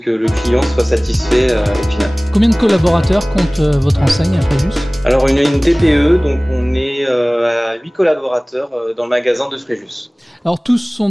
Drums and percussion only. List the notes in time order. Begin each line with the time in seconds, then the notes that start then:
0.28 kick, closed hi-hat
0.37 snare, tambourine
0.45 closed hi-hat, tambourine
0.62 snare, closed hi-hat
0.80 open hi-hat, tambourine
0.89 closed hi-hat
0.97 closed hi-hat
1.06 tambourine
1.14 kick, closed hi-hat, tambourine
1.31 snare, closed hi-hat
1.40 kick, tambourine
1.49 open hi-hat, tambourine
1.58 snare
1.66 kick, closed hi-hat
1.75 snare, tambourine
1.83 kick, closed hi-hat, tambourine
2.00 snare, closed hi-hat
2.17 open hi-hat, tambourine
2.27 closed hi-hat
2.35 closed hi-hat
2.44 closed hi-hat, tambourine
2.52 closed hi-hat, tambourine
2.61 snare
2.69 snare, closed hi-hat
2.78 kick, snare, tambourine
2.86 snare, open hi-hat, tambourine
3.04 kick, closed hi-hat
3.13 snare, tambourine
3.21 closed hi-hat, tambourine
3.38 snare, closed hi-hat
3.55 open hi-hat, tambourine
3.64 closed hi-hat
3.73 closed hi-hat
3.82 tambourine
3.90 kick, closed hi-hat, tambourine
4.07 snare, closed hi-hat
4.16 kick, tambourine
4.24 open hi-hat, tambourine
4.33 snare
4.42 kick, closed hi-hat
4.51 snare, tambourine
4.59 kick, closed hi-hat, tambourine
4.76 snare, closed hi-hat
4.93 open hi-hat, tambourine
5.02 closed hi-hat
5.11 closed hi-hat
5.20 closed hi-hat, tambourine
5.28 closed hi-hat, tambourine
5.37 snare
5.45 snare, closed hi-hat
5.54 kick, snare, tambourine
5.62 snare, open hi-hat, tambourine
5.79 kick, floor tom, open hi-hat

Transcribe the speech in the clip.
que le client soit satisfait euh, au final. Combien de collaborateurs compte euh, votre enseigne à Fréjus? Alors une, une TPE, donc on est à 8 collaborateurs dans le magasin de Fréjus. Alors tous sont